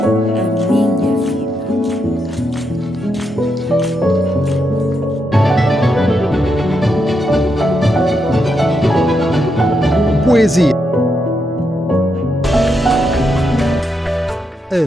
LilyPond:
<<
  \new Staff \with { instrumentName = "Felt piano" } { \time 6/8 \key e \mixolydian \tempo 4. = 61 << { cis''2 r4 | r2 b'8 d''8 | cis''4. r8 a''16 fis''16 d''8 | r2 d''8 e''8 |
fis''4 e''8 gis''4 fis''8 | e''8 d''8 cis''8 b'4 r8 | cis''4 e''8 fis''4 r8 | } \\ { r2. | r2. | a'4. r4. | r2. |
cis''4. b'4. | gis'4. r4. | ais'4. r4. | } >> }
  \new Staff \with { instrumentName = "Felt piano" } { \clef bass \time 6/8 \key e \mixolydian a,4 <a b cis'>8 <a b cis'>4 <a b cis'>8 | e,8 b,8 e8 gis8 b,8 e8 | fis,8 cis8 a8 cis''8 cis8 a8 | fis,8 d8 fis8 a8 d8 fis8 |
e,8 cis8 e8 e,8 b,8 e8 | gis8 b,8 e8 b,8 e'8 e8 | fis,8 cis8 ais8 cis'8 cis8 ais8 | }
>>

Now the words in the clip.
a minha vida. Poesia. A